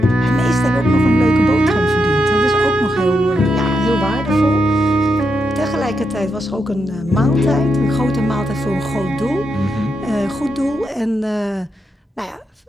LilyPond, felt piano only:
\new Staff \with { instrumentName = "Felt piano" } { \clef bass \time 4/4 \key cis \minor \tempo 4 = 65 b,,4 fis,2. | cis,4 gis,2. | <cis, cis b e' gis' e''>1 | }